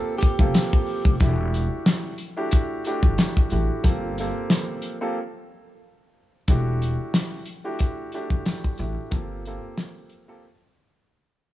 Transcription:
0.00 0.34 A#3 medium
0.00 0.34 C4 medium
0.00 0.34 F4 medium
0.00 0.34 G4 medium
0.00 0.17 A4 medium
0.00 0.34 A4 loud
0.18 1.15 G4 medium
0.18 closed hi-hat medium
0.23 kick loud
0.39 0.53 F1 medium
0.39 1.15 A#3 medium
0.39 1.15 C4 medium
0.39 1.15 F4 medium
0.39 1.15 G4 medium
0.39 1.15 A4 loud
0.39 kick loud
0.54 snare loud
0.54 closed hi-hat medium
0.73 kick medium
0.86 open hi-hat soft
1.05 1.19 F1 medium
1.05 kick loud
1.20 1.66 E1 loud
1.20 2.13 A3 loud
1.20 2.13 D4 medium
1.20 2.13 E4 medium
1.20 2.13 F#4 medium
1.20 2.13 G4 loud
1.20 kick loud
1.20 closed hi-hat loud
1.54 closed hi-hat medium
1.86 snare loud
1.86 closed hi-hat loud
2.18 closed hi-hat medium
2.37 2.82 A3 medium
2.37 2.82 D4 medium
2.37 2.82 E4 medium
2.37 2.82 F#4 medium
2.37 2.82 G4 loud
2.51 kick loud
2.51 closed hi-hat medium
2.85 3.47 A3 loud
2.85 3.47 D4 medium
2.85 3.47 E4 medium
2.85 3.47 F#4 medium
2.85 3.48 G4 loud
2.85 closed hi-hat medium
3.03 3.16 G1 medium
3.03 kick loud
3.18 snare loud
3.18 closed hi-hat loud
3.37 kick loud
3.50 3.67 A1 medium
3.50 3.82 A3 medium
3.50 3.82 D4 medium
3.50 3.82 E4 medium
3.50 3.82 F#4 medium
3.50 3.82 G4 medium
3.50 closed hi-hat medium
3.84 4.29 G1 loud
3.84 4.15 A#3 loud
3.84 4.15 C4 medium
3.84 4.15 F4 medium
3.84 4.15 G4 medium
3.84 4.15 A4 loud
3.84 kick loud
3.84 closed hi-hat loud
4.18 4.95 A#3 loud
4.18 4.95 C4 medium
4.18 4.95 F4 medium
4.18 4.96 G4 medium
4.18 4.96 A4 medium
4.18 closed hi-hat medium
4.50 snare loud
4.50 closed hi-hat loud
4.82 closed hi-hat medium
5.01 5.16 A#3 loud
5.01 5.16 C4 medium
5.01 5.16 F4 medium
5.01 5.17 G4 medium
5.01 5.17 A4 loud
6.48 6.93 E1 loud
6.48 7.40 A3 medium
6.48 7.40 D4 medium
6.48 7.40 E4 medium
6.48 7.41 F#4 medium
6.48 7.41 G4 loud
6.48 kick loud
6.48 closed hi-hat medium
6.82 closed hi-hat medium
7.14 snare loud
7.14 closed hi-hat medium
7.46 closed hi-hat medium
7.64 8.09 A3 medium
7.64 8.09 D4 medium
7.64 8.09 E4 medium
7.64 8.09 F#4 medium
7.64 8.10 G4 loud
7.79 kick loud
7.79 closed hi-hat medium
8.12 8.75 A3 loud
8.12 8.75 D4 loud
8.12 8.75 E4 medium
8.12 8.75 F#4 medium
8.12 8.75 G4 loud
8.12 closed hi-hat medium
8.30 8.44 G1 medium
8.30 kick loud
8.46 snare loud
8.46 closed hi-hat medium
8.64 kick medium
8.78 8.95 A1 loud
8.78 9.09 A3 medium
8.78 9.10 D4 medium
8.78 9.10 E4 medium
8.78 9.10 F#4 medium
8.78 9.10 G4 medium
8.78 closed hi-hat medium
9.11 9.57 G1 loud
9.11 9.42 A#3 medium
9.11 9.42 C4 medium
9.11 9.42 F4 medium
9.11 9.42 G4 medium
9.11 9.42 A4 loud
9.11 kick loud
9.11 closed hi-hat medium
9.45 10.23 A#3 medium
9.45 10.23 C4 medium
9.45 10.23 F4 medium
9.45 10.23 G4 medium
9.45 10.23 A4 medium
9.45 closed hi-hat medium
9.78 snare loud
9.78 closed hi-hat loud
10.09 closed hi-hat medium
10.28 10.44 A#3 medium
10.28 10.44 C4 medium
10.28 10.44 F4 medium
10.28 10.44 G4 medium
10.28 10.44 A4 loud

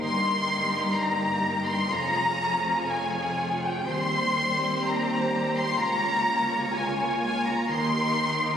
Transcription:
0.00 1.89 G1 medium
0.00 1.89 G2 medium
0.00 1.90 A#3 soft
0.00 1.90 D#4 soft
0.00 1.90 G4 soft
0.00 1.89 A#4 medium
0.00 0.92 C6 medium
0.96 1.69 A#5 medium
1.68 1.92 C6 medium
1.91 3.88 F1 medium
1.91 3.89 F2 soft
1.91 3.85 F3 medium
1.91 3.89 F4 soft
1.91 3.84 G#4 medium
1.91 3.84 C#5 medium
1.91 2.88 A#5 medium
2.88 3.64 G#5 medium
3.64 3.89 G5 medium
3.88 5.75 D#2 medium
3.88 5.79 G3 medium
3.88 5.75 C4 medium
3.88 6.74 G4 medium
3.88 5.75 C5 medium
3.88 4.85 C6 medium
4.85 5.56 A#5 medium
5.55 5.79 C6 medium
5.78 7.71 C#2 medium
5.78 8.57 A#3 medium
5.78 7.72 F4 medium
5.78 7.71 C#5 medium
5.78 6.74 A#5 medium
6.74 7.71 F4 medium
6.74 7.22 G#5 medium
7.23 7.47 G#5 medium
7.47 7.72 A#5 medium
7.70 8.57 D#2 medium
7.70 8.57 D#4 medium
7.70 8.57 G4 medium
7.70 8.57 A#4 medium
7.70 8.57 C6 medium

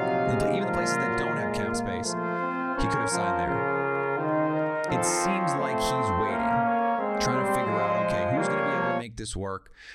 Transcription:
0.00 0.60 C3 medium
0.00 0.25 F#3 medium
0.00 0.60 D#4 medium
0.00 0.59 F5 loud
0.26 0.60 G#3 medium
0.61 1.74 A#2 medium
0.61 0.96 F3 medium
0.61 1.74 F4 medium
0.61 1.74 A#4 medium
0.98 1.33 F#3 medium
1.34 1.71 G#3 medium
1.69 2.06 A#3 medium
2.04 2.73 F3 medium
2.04 2.39 A3 medium
2.04 2.73 F4 medium
2.04 2.72 C5 medium
2.40 2.75 C4 medium
2.75 3.09 C#4 medium
2.75 3.44 A#4 medium
2.75 3.09 C#5 medium
3.11 3.46 F3 medium
3.11 3.46 C5 medium
3.47 4.19 C#3 medium
3.47 4.17 F4 medium
3.47 3.82 A#4 medium
3.83 4.17 A#4 medium
4.18 4.71 D#3 medium
4.18 4.90 D#4 medium
4.18 4.53 C5 medium
4.55 4.89 A#4 medium
4.88 5.57 F3 loud
4.88 5.58 C4 medium
4.88 5.23 A4 medium
5.24 5.61 C#5 medium
5.58 6.27 A3 medium
5.58 6.31 C4 medium
5.58 6.31 C5 medium
6.28 6.97 A#3 loud
6.28 6.97 C#4 medium
6.28 6.64 A#4 medium
6.66 6.99 C#5 medium
6.98 7.32 G#3 medium
6.98 7.32 C4 medium
6.98 8.21 C5 loud
7.32 7.69 G3 medium
7.32 7.66 C4 medium
7.67 8.01 F3 medium
7.67 8.39 G#3 loud
8.02 8.39 F3 medium
8.38 8.71 G3 medium
8.38 8.91 A#3 medium
8.38 9.03 C#5 loud
8.72 9.03 F3 medium

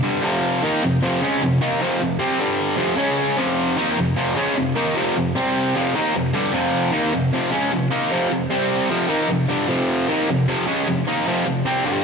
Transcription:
0.03 0.22 G2 medium
0.03 0.23 D3 medium
0.03 0.23 G3 medium
0.22 0.62 F2 medium
0.22 0.62 C3 medium
0.22 0.63 F3 loud
0.63 0.82 D#3 medium
0.63 0.83 A#3 medium
0.63 0.83 D#4 loud
0.83 0.99 F2 medium
0.83 0.99 C3 medium
1.02 1.22 F2 medium
1.02 1.21 C3 medium
1.02 1.22 F3 loud
1.22 1.41 C#3 loud
1.22 1.42 G#3 medium
1.22 1.42 C#4 loud
1.42 1.58 F2 medium
1.42 1.58 C3 medium
1.61 1.81 D#3 medium
1.61 1.81 A#3 medium
1.61 1.81 D#4 loud
1.81 1.99 F2 medium
1.81 1.99 C3 medium
1.81 2.01 F3 loud
2.00 2.16 F2 medium
2.00 2.17 C3 medium
2.19 2.39 C3 medium
2.19 2.39 G3 loud
2.19 2.40 C4 loud
2.39 2.77 G2 loud
2.39 2.78 D3 loud
2.39 2.78 G3 loud
2.77 2.98 F2 medium
2.77 2.97 C3 loud
2.77 2.98 F3 medium
2.97 3.37 C#3 loud
2.97 3.37 G#3 medium
2.97 3.38 C#4 loud
3.37 3.77 F2 medium
3.37 3.77 C3 loud
3.37 3.77 F3 medium
3.77 3.97 D#3 medium
3.77 3.97 A#3 loud
3.77 3.98 D#4 loud
3.96 4.13 F2 medium
3.96 4.13 C3 medium
4.16 4.36 F2 medium
4.16 4.35 C3 medium
4.16 4.36 F3 loud
4.36 4.56 C#3 medium
4.36 4.56 G#3 medium
4.36 4.57 C#4 medium
4.56 4.72 F2 medium
4.56 4.73 C3 medium
4.76 4.95 D#3 medium
4.76 4.96 A#3 medium
4.76 4.96 D#4 loud
4.95 5.15 F2 loud
4.95 5.16 C3 loud
4.95 5.16 F3 loud
5.17 5.32 F2 medium
5.17 5.32 C3 medium
5.35 5.74 C3 medium
5.35 5.75 G3 loud
5.35 5.75 C4 loud
5.75 5.94 F2 medium
5.75 5.95 C3 loud
5.75 5.95 F3 medium
5.95 6.14 D#3 medium
5.95 6.15 A#3 medium
5.95 6.15 D#4 medium
6.15 6.30 F2 medium
6.15 6.31 C3 medium
6.33 6.52 G2 medium
6.33 6.53 D3 medium
6.33 6.54 G3 medium
6.53 6.92 F2 loud
6.53 6.92 C3 medium
6.53 6.92 F3 loud
6.92 7.12 D#3 medium
6.92 7.12 A#3 loud
6.92 7.12 D#4 loud
7.13 7.29 F2 medium
7.13 7.29 C3 medium
7.33 7.52 F2 medium
7.33 7.51 C3 medium
7.33 7.51 F3 loud
7.51 7.71 C#3 medium
7.51 7.71 G#3 medium
7.51 7.72 C#4 loud
7.72 7.88 F2 medium
7.72 7.88 C3 medium
7.91 8.11 D#3 medium
7.91 8.11 A#3 loud
7.91 8.11 D#4 medium
8.11 8.29 F2 loud
8.11 8.29 C3 medium
8.11 8.31 F3 medium
8.30 8.46 F2 medium
8.30 8.47 C3 medium
8.50 8.89 C3 medium
8.50 8.90 G3 loud
8.50 8.90 C4 loud
8.89 9.09 F2 medium
8.89 9.08 C3 medium
8.89 9.09 F3 loud
9.08 9.28 D#3 medium
9.08 9.29 A#3 loud
9.08 9.29 D#4 loud
9.29 9.45 F2 medium
9.29 9.46 C3 medium
9.49 9.68 G2 loud
9.49 9.69 D3 medium
9.49 9.69 G3 loud
9.68 10.08 F2 loud
9.68 10.07 C3 loud
9.68 10.08 F3 loud
10.08 10.27 D#3 loud
10.08 10.28 A#3 loud
10.08 10.28 D#4 loud
10.28 10.44 F2 medium
10.28 10.45 C3 medium
10.48 10.67 F2 medium
10.48 10.67 C3 medium
10.48 10.67 F3 medium
10.67 10.87 C#3 loud
10.67 10.87 G#3 loud
10.67 10.87 C#4 loud
10.87 11.03 F2 medium
10.87 11.03 C3 medium
11.07 11.27 D#3 medium
11.07 11.27 A#3 medium
11.07 11.27 D#4 loud
11.27 11.45 F2 medium
11.27 11.45 C3 loud
11.27 11.47 F3 medium
11.46 11.62 F2 medium
11.46 11.62 C3 medium
11.66 11.86 C3 medium
11.66 11.85 G3 loud
11.66 11.86 C4 loud
11.85 12.04 G2 medium
11.85 12.04 D3 medium
11.85 12.04 G3 medium

